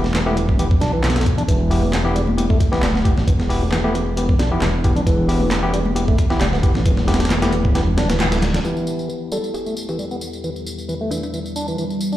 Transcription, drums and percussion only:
0.04 snare soft
0.04 high bongo medium
0.04 high conga medium
0.14 snare loud
0.14 clap loud
0.14 closed hi-hat medium
0.37 closed hi-hat medium
0.37 high bongo medium
0.37 low conga medium
0.49 kick medium
0.59 closed hi-hat medium
0.71 kick medium
0.71 low conga medium
0.80 snare soft
0.80 closed hi-hat medium
0.80 high bongo medium
1.03 snare medium
1.03 clap loud
1.03 closed hi-hat medium
1.10 snare medium
1.10 closed hi-hat medium
1.16 snare medium
1.16 closed hi-hat medium
1.21 snare medium
1.21 closed hi-hat medium
1.26 kick medium
1.26 closed hi-hat medium
1.38 closed hi-hat soft
1.38 low conga medium
1.49 kick loud
1.49 closed hi-hat medium
1.71 open hi-hat medium
1.82 high bongo soft
1.82 high conga medium
1.93 snare loud
1.93 clap loud
1.93 closed hi-hat medium
2.16 closed hi-hat medium
2.16 high bongo medium
2.27 high conga medium
2.38 closed hi-hat medium
2.50 kick medium
2.60 kick loud
2.60 closed hi-hat medium
2.60 high bongo medium
2.73 snare medium
2.82 snare loud
2.82 clap loud
2.82 closed hi-hat medium
2.95 snare soft
3.05 kick medium
3.05 closed hi-hat medium
3.17 snare soft
3.17 low conga medium
3.28 kick loud
3.28 closed hi-hat medium
3.40 snare soft
3.50 open hi-hat medium
3.62 high bongo soft
3.62 high conga medium
3.72 snare loud
3.72 clap loud
3.72 closed hi-hat medium
3.95 closed hi-hat medium
3.95 high bongo medium
4.17 closed hi-hat medium
4.29 kick medium
4.29 low conga medium
4.39 snare loud
4.39 closed hi-hat medium
4.39 high bongo medium
4.61 snare loud
4.61 clap loud
4.61 closed hi-hat medium
4.84 kick medium
4.84 closed hi-hat medium
4.96 closed hi-hat soft
4.96 low conga medium
5.07 kick loud
5.07 closed hi-hat medium
5.29 open hi-hat medium
5.40 high bongo medium
5.40 high conga medium
5.51 snare loud
5.51 clap loud
5.51 closed hi-hat medium
5.74 closed hi-hat medium
5.74 high bongo medium
5.85 high conga medium
5.96 closed hi-hat medium
6.08 kick loud
6.18 kick medium
6.18 closed hi-hat medium
6.18 high bongo medium
6.30 snare medium
6.41 snare loud
6.41 clap loud
6.41 closed hi-hat medium
6.53 snare soft
6.63 kick medium
6.63 closed hi-hat medium
6.74 snare medium
6.74 low conga loud
6.86 kick loud
6.86 closed hi-hat medium
6.97 snare soft
6.97 high conga medium
7.08 snare medium
7.08 closed hi-hat medium
7.14 snare medium
7.14 closed hi-hat medium
7.19 snare medium
7.19 closed hi-hat medium
7.19 high bongo soft
7.19 high conga medium
7.25 snare medium
7.25 closed hi-hat medium
7.30 snare loud
7.30 clap loud
7.30 closed hi-hat medium
7.42 snare loud
7.42 closed hi-hat medium
7.42 high conga medium
7.53 closed hi-hat medium
7.53 high bongo medium
7.53 low conga medium
7.64 kick medium
7.64 high conga medium
7.75 snare loud
7.75 closed hi-hat medium
7.87 low conga medium
7.97 snare loud
7.97 closed hi-hat medium
7.97 high bongo medium
8.10 snare loud
8.10 closed hi-hat medium
8.20 snare loud
8.20 clap loud
8.20 closed hi-hat medium
8.32 snare loud
8.32 closed hi-hat medium
8.42 snare loud
8.42 closed hi-hat medium
8.54 snare loud
8.54 closed hi-hat medium
8.54 low conga loud
8.65 tambourine soft
8.77 tambourine soft
8.87 tambourine medium
8.99 tambourine soft
9.10 tambourine soft
9.32 tambourine medium
9.44 tambourine soft
9.54 tambourine soft
9.66 tambourine soft
9.77 tambourine medium
9.89 tambourine soft
9.99 tambourine soft
10.11 tambourine soft
10.21 tambourine medium
10.33 tambourine soft
10.44 tambourine soft
10.56 tambourine soft
10.66 tambourine medium
10.78 tambourine soft
10.89 tambourine soft
11.11 tambourine medium
11.23 tambourine soft
11.34 tambourine soft
11.46 tambourine soft
11.56 tambourine medium
11.68 tambourine soft
11.78 tambourine soft
11.90 tambourine soft
12.01 tambourine medium
12.12 tambourine soft

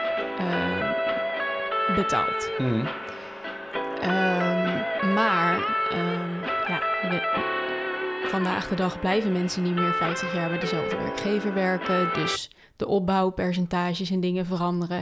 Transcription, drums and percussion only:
0.04 snare medium
0.17 kick loud
0.17 crash medium
0.47 ride medium
0.76 ride medium
1.06 snare loud
1.06 ride medium
1.36 ride medium
1.65 kick medium
1.65 ride medium
1.95 kick loud
1.95 ride medium
2.25 ride medium
2.55 ride medium
2.84 snare loud
2.84 ride medium
3.15 ride medium
3.44 snare soft
3.44 ride medium
3.75 kick loud
3.75 ride medium
4.04 ride medium
4.35 ride medium
4.64 snare loud
4.64 ride medium
4.95 ride medium
5.24 kick medium
5.24 ride medium
5.54 kick loud
5.54 ride medium
5.84 ride medium
6.13 ride medium
6.43 snare loud
6.43 ride medium
6.74 ride medium
7.03 kick medium
7.03 ride medium
7.33 kick loud
7.33 ride medium
7.63 ride medium
7.93 ride medium
8.22 snare loud
8.22 ride medium
8.53 ride medium
8.82 kick medium
8.82 ride medium
9.12 kick loud
9.12 ride medium
9.43 ride medium
9.72 ride medium
10.02 snare loud
10.02 ride medium
10.32 ride medium
10.62 snare soft
10.62 ride medium
10.92 kick loud
10.92 ride medium
11.22 ride medium
11.52 ride medium
11.81 snare loud
11.81 ride medium
12.11 ride medium

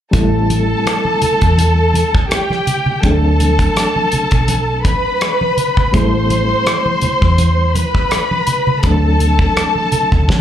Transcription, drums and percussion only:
0.13 kick medium
0.13 closed hi-hat medium
0.50 closed hi-hat medium
0.50 muted conga soft
0.50 high conga medium
0.86 cross-stick medium
0.86 closed hi-hat medium
0.86 muted conga soft
1.05 high conga medium
1.22 closed hi-hat medium
1.22 low conga medium
1.41 kick medium
1.41 closed hi-hat soft
1.58 closed hi-hat medium
1.58 high conga medium
1.94 closed hi-hat medium
1.94 high conga medium
2.15 kick medium
2.30 cross-stick loud
2.30 closed hi-hat medium
2.30 muted conga soft
2.50 cross-stick soft
2.50 high conga medium
2.67 closed hi-hat medium
2.67 muted conga soft
2.67 low conga medium
2.86 low conga medium
3.03 kick medium
3.03 closed hi-hat medium
3.40 closed hi-hat medium
3.40 high conga medium
3.59 kick medium
3.59 closed hi-hat soft
3.76 cross-stick medium
3.76 closed hi-hat medium
3.76 muted conga soft
3.96 high conga medium
4.12 closed hi-hat medium
4.12 low conga medium
4.31 kick medium
4.31 closed hi-hat soft
4.48 closed hi-hat medium
4.48 muted conga soft
4.48 high conga medium
4.85 kick medium
4.85 closed hi-hat medium
4.85 high conga medium
5.21 cross-stick loud
5.21 closed hi-hat medium
5.21 muted conga soft
5.41 high conga medium
5.57 closed hi-hat medium
5.57 muted conga soft
5.57 low conga medium
5.77 kick medium
5.77 low conga medium
5.94 kick medium
5.94 closed hi-hat medium
6.30 closed hi-hat medium
6.30 muted conga soft
6.30 high conga medium
6.66 cross-stick medium
6.66 closed hi-hat medium
6.86 high conga medium
7.01 closed hi-hat medium
7.01 muted conga soft
7.01 low conga medium
7.22 kick medium
7.38 closed hi-hat medium
7.38 muted conga soft
7.38 high conga medium
7.75 closed hi-hat medium
7.75 muted conga soft
7.75 high conga medium
7.95 kick medium
8.11 cross-stick medium
8.11 closed hi-hat medium
8.31 high conga medium
8.47 closed hi-hat medium
8.47 muted conga soft
8.47 low conga medium
8.67 low conga medium
8.83 kick loud
8.83 closed hi-hat medium
9.20 closed hi-hat medium
9.20 high conga medium
9.39 kick medium
9.57 cross-stick medium
9.57 closed hi-hat medium
9.76 high conga medium
9.92 closed hi-hat medium
9.92 muted conga soft
9.92 low conga medium
10.12 kick medium
10.28 kick medium
10.28 snare soft
10.28 high conga medium

